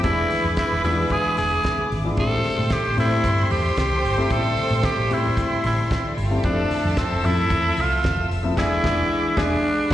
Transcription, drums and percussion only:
0.03 kick loud
0.03 closed hi-hat medium
0.03 muted conga soft
0.30 open hi-hat medium
0.30 high conga medium
0.44 high conga medium
0.57 kick loud
0.57 snare loud
0.57 closed hi-hat medium
0.57 muted conga soft
0.84 open hi-hat medium
0.84 low conga medium
0.98 low conga medium
1.10 kick loud
1.10 closed hi-hat medium
1.10 high conga medium
1.10 low conga medium
1.25 muted conga soft
1.37 open hi-hat medium
1.37 high conga medium
1.64 kick medium
1.64 snare medium
1.64 closed hi-hat medium
1.78 muted conga soft
1.78 high conga medium
1.91 open hi-hat medium
1.91 high conga soft
2.17 kick loud
2.17 closed hi-hat medium
2.31 muted conga soft
2.44 open hi-hat medium
2.44 high conga medium
2.58 high conga medium
2.70 kick loud
2.70 snare loud
2.70 closed hi-hat medium
2.70 muted conga soft
2.98 open hi-hat medium
2.98 low conga medium
3.11 low conga medium
3.24 kick medium
3.24 closed hi-hat medium
3.24 high conga medium
3.24 low conga medium
3.39 muted conga soft
3.51 open hi-hat medium
3.51 high conga medium
3.77 kick medium
3.77 snare loud
3.77 closed hi-hat medium
3.77 muted conga soft
3.92 muted conga soft
3.92 high conga medium
4.05 open hi-hat medium
4.05 high conga soft
4.30 kick loud
4.30 closed hi-hat medium
4.46 muted conga soft
4.57 open hi-hat medium
4.57 high conga medium
4.71 high conga medium
4.83 kick loud
4.83 snare loud
4.83 closed hi-hat medium
4.83 muted conga soft
4.98 muted conga soft
5.11 open hi-hat medium
5.11 low conga medium
5.25 low conga medium
5.37 kick medium
5.37 closed hi-hat medium
5.37 high conga medium
5.37 low conga medium
5.52 muted conga soft
5.64 open hi-hat medium
5.64 high conga medium
5.91 kick loud
5.91 snare medium
5.91 closed hi-hat medium
5.91 muted conga soft
6.05 high conga medium
6.18 open hi-hat medium
6.18 high conga soft
6.43 kick loud
6.43 closed hi-hat medium
6.43 muted conga soft
6.71 open hi-hat medium
6.71 high conga medium
6.85 high conga medium
6.97 kick loud
6.97 snare loud
6.97 closed hi-hat medium
7.24 open hi-hat medium
7.24 low conga medium
7.37 low conga medium
7.50 kick loud
7.50 closed hi-hat medium
7.50 high conga medium
7.50 low conga medium
7.77 open hi-hat medium
7.77 high conga medium
8.04 kick medium
8.04 snare loud
8.04 closed hi-hat medium
8.04 muted conga soft
8.17 muted conga soft
8.17 high conga medium
8.31 open hi-hat medium
8.31 high conga soft
8.57 kick medium
8.57 snare medium
8.57 crash medium
8.84 kick loud
8.84 snare loud
9.37 kick loud
9.37 snare loud
9.90 crash medium

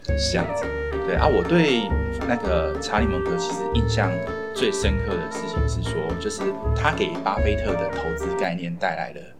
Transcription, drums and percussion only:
0.09 davul low loud
0.24 davul high soft
0.39 davul high medium
0.63 davul high medium
0.78 davul high soft
0.93 davul high medium
1.04 davul high soft
1.16 davul low medium
1.31 davul high soft
1.45 davul high medium
1.56 davul high soft
1.68 davul high medium
1.80 davul high soft
1.91 davul low loud
2.06 davul high soft
2.21 davul high medium
2.45 davul high medium
2.62 davul high soft
2.75 davul high medium
2.87 davul high soft
2.98 davul low medium
3.13 davul high soft
3.26 davul high medium
3.38 davul high soft
3.50 davul high medium
3.62 davul high soft
3.73 davul low medium
3.90 davul high soft
4.04 davul high medium
4.27 davul high medium
4.43 davul high soft
4.59 davul high medium
4.71 davul high soft
4.84 davul low medium
4.98 davul high soft
5.11 davul high medium
5.23 davul high soft
5.35 davul high medium
5.47 davul high soft
5.57 davul low loud
5.72 davul high soft
5.86 davul high medium
6.10 davul high medium
6.26 davul high soft
6.41 davul high medium
6.55 davul high soft
6.66 davul low medium
6.81 davul high soft
6.93 davul high medium
7.04 davul high soft
7.15 davul high medium
7.27 davul high soft
7.38 davul low medium
7.54 davul high soft
7.69 davul high medium
7.93 davul high medium
8.08 davul high soft
8.23 davul high soft
8.36 davul high soft

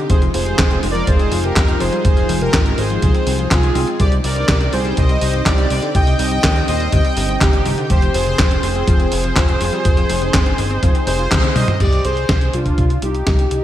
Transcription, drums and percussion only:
0.10 kick loud
0.10 closed hi-hat medium
0.22 closed hi-hat soft
0.34 open hi-hat loud
0.46 closed hi-hat soft
0.59 kick loud
0.59 snare loud
0.59 clap loud
0.59 closed hi-hat medium
0.71 closed hi-hat soft
0.83 open hi-hat loud
0.95 closed hi-hat soft
1.07 kick loud
1.07 closed hi-hat medium
1.19 closed hi-hat soft
1.32 open hi-hat loud
1.44 closed hi-hat soft
1.56 kick loud
1.56 snare loud
1.56 clap loud
1.56 closed hi-hat loud
1.68 closed hi-hat soft
1.80 open hi-hat loud
1.93 closed hi-hat soft
2.05 kick loud
2.05 closed hi-hat medium
2.17 closed hi-hat soft
2.29 open hi-hat loud
2.41 closed hi-hat soft
2.54 kick loud
2.54 snare loud
2.54 clap loud
2.54 closed hi-hat medium
2.66 closed hi-hat soft
2.78 open hi-hat loud
2.90 closed hi-hat soft
3.02 kick loud
3.02 closed hi-hat medium
3.15 closed hi-hat soft
3.27 open hi-hat loud
3.39 closed hi-hat soft
3.51 kick loud
3.51 snare loud
3.51 clap loud
3.51 closed hi-hat medium
3.63 closed hi-hat soft
3.75 open hi-hat loud
3.88 closed hi-hat soft
4.00 kick loud
4.00 closed hi-hat medium
4.12 closed hi-hat soft
4.24 open hi-hat loud
4.36 closed hi-hat soft
4.48 kick loud
4.48 snare loud
4.48 clap medium
4.48 closed hi-hat medium
4.61 closed hi-hat soft
4.73 open hi-hat loud
4.85 closed hi-hat soft
4.97 kick loud
4.97 closed hi-hat medium
5.09 closed hi-hat soft
5.21 open hi-hat loud
5.34 closed hi-hat soft
5.46 kick loud
5.46 snare loud
5.46 clap loud
5.46 closed hi-hat medium
5.58 closed hi-hat soft
5.70 open hi-hat loud
5.83 closed hi-hat soft
5.95 kick loud
5.95 closed hi-hat medium
6.07 closed hi-hat soft
6.19 open hi-hat loud
6.32 closed hi-hat soft
6.44 kick loud
6.44 snare loud
6.44 clap loud
6.44 closed hi-hat medium
6.56 closed hi-hat soft
6.68 open hi-hat loud
6.80 closed hi-hat soft
6.92 kick loud
6.92 closed hi-hat medium
7.05 closed hi-hat soft
7.17 open hi-hat loud
7.29 closed hi-hat soft
7.41 kick loud
7.41 snare loud
7.41 clap loud
7.41 closed hi-hat medium
7.53 closed hi-hat soft
7.66 open hi-hat loud
7.78 closed hi-hat soft
7.90 kick loud
7.90 closed hi-hat loud
8.02 closed hi-hat soft
8.14 open hi-hat loud
8.27 closed hi-hat soft
8.39 kick loud
8.39 snare loud
8.39 clap loud
8.39 closed hi-hat loud
8.51 closed hi-hat soft
8.63 open hi-hat loud
8.75 closed hi-hat soft
8.87 kick loud
8.87 closed hi-hat loud
9.00 closed hi-hat soft
9.12 open hi-hat loud
9.24 closed hi-hat soft
9.36 kick loud
9.36 snare loud
9.36 clap loud
9.36 closed hi-hat loud
9.49 closed hi-hat soft
9.61 open hi-hat loud
9.73 closed hi-hat soft
9.85 kick loud
9.85 closed hi-hat loud
9.97 closed hi-hat soft
10.10 open hi-hat loud
10.22 closed hi-hat soft
10.34 kick loud
10.34 snare loud
10.34 clap loud
10.34 closed hi-hat loud
10.46 closed hi-hat soft
10.58 open hi-hat loud
10.71 closed hi-hat soft
10.83 kick loud
10.83 closed hi-hat loud
10.95 closed hi-hat soft
11.07 open hi-hat loud
11.19 closed hi-hat soft
11.31 kick loud
11.31 snare loud
11.31 clap loud
11.31 closed hi-hat medium
11.31 high tom medium
11.44 closed hi-hat soft
11.44 high tom medium
11.56 open hi-hat loud
11.56 mid tom medium
11.68 closed hi-hat soft
11.68 mid tom medium
11.80 kick loud
11.80 closed hi-hat medium
11.80 crash medium
11.92 closed hi-hat soft
12.05 closed hi-hat medium
12.17 closed hi-hat soft
12.29 kick loud
12.29 snare loud
12.29 closed hi-hat medium
12.41 closed hi-hat soft
12.53 closed hi-hat medium
12.66 kick medium
12.66 closed hi-hat soft
12.78 kick loud
12.78 closed hi-hat medium
12.90 closed hi-hat soft
13.02 closed hi-hat medium
13.15 closed hi-hat soft
13.27 kick loud
13.27 snare loud
13.27 closed hi-hat medium
13.39 closed hi-hat soft
13.51 closed hi-hat medium

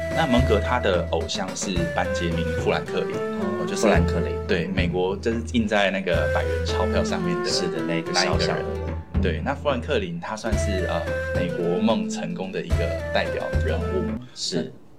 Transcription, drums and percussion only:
0.11 riq soft
0.11 darbuka tek medium
0.11 frame drum medium
0.24 riq soft
0.24 darbuka ka soft
0.38 riq medium
0.38 frame drum medium
0.38 darbuka dum medium
0.53 riq soft
0.66 riq soft
0.66 darbuka ka soft
0.81 riq soft
0.81 darbuka ka soft
0.93 riq soft
0.93 darbuka tek medium
0.93 frame drum medium
1.07 riq soft
1.07 darbuka ka soft
1.21 riq medium
1.21 darbuka tek medium
1.35 riq medium
1.35 darbuka ka medium
1.48 riq medium
1.48 darbuka tek medium
1.62 riq medium
1.62 darbuka ka medium
1.76 frame drum medium
1.76 darbuka dum medium
2.04 darbuka ka soft
2.31 darbuka tek medium
2.31 frame drum medium
2.45 darbuka ka soft
2.58 darbuka dum medium
2.58 frame drum medium
2.85 darbuka ka soft
2.99 darbuka ka soft
3.12 darbuka tek medium
3.12 frame drum medium
3.40 darbuka ka soft
3.54 darbuka ka soft
3.67 darbuka ka soft
3.95 darbuka dum medium
3.95 frame drum medium
4.49 darbuka tek medium
4.49 frame drum medium
4.64 darbuka ka soft
4.77 darbuka dum medium
4.77 frame drum medium
5.05 darbuka ka soft
5.18 darbuka ka soft
5.32 darbuka tek medium
5.32 frame drum medium
5.59 darbuka ka soft
5.74 darbuka ka soft
5.87 darbuka ka soft
6.14 frame drum medium
6.14 darbuka dum medium
6.42 darbuka ka soft
6.68 darbuka tek medium
6.68 frame drum medium
6.82 darbuka ka soft
6.96 frame drum medium
7.24 darbuka ka soft
7.37 darbuka ka soft
7.50 darbuka tek medium
7.50 frame drum medium
7.77 darbuka ka soft
7.91 darbuka ka soft
8.06 darbuka ka soft
8.32 frame drum medium
8.32 darbuka dum medium
8.46 darbuka ka soft
8.60 darbuka ka soft
8.88 darbuka tek medium
8.88 frame drum medium
9.14 frame drum medium
9.14 darbuka dum medium
9.29 darbuka ka soft
9.69 darbuka tek medium
9.69 frame drum medium
9.84 darbuka ka soft
9.98 darbuka ka soft
10.39 darbuka ka soft
10.52 riq medium
10.52 frame drum medium
10.52 darbuka dum medium
10.66 riq soft
10.80 darbuka ka soft
11.07 riq soft
11.07 darbuka tek medium
11.07 frame drum medium
11.21 darbuka ka soft
11.35 riq medium
11.35 darbuka dum medium
11.35 frame drum medium
11.49 riq soft
11.62 darbuka ka soft
11.75 riq soft
11.75 darbuka ka soft
11.89 riq soft
11.89 darbuka tek medium
11.89 frame drum medium
12.03 riq soft
12.17 darbuka ka soft
12.30 riq soft
12.30 darbuka ka soft
12.43 riq soft
12.43 darbuka ka soft
12.57 riq soft
12.70 riq medium
12.70 darbuka dum medium
12.70 frame drum medium
12.85 riq soft
12.99 darbuka ka soft
13.25 riq soft
13.25 darbuka tek medium
13.25 frame drum medium
13.39 riq soft
13.39 darbuka ka soft
13.53 riq medium
13.53 frame drum medium
13.53 darbuka dum medium
13.67 riq soft
13.96 darbuka ka soft
14.08 darbuka tek medium
14.08 frame drum medium

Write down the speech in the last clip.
那蒙格他的偶像是班杰明·富兰克林，哦，就是富兰克林，对，美国就是印在那个百元钞票上面的，是的那个小小的人，对，那富兰克林他算是呃美国梦成功的一个代表人物，是。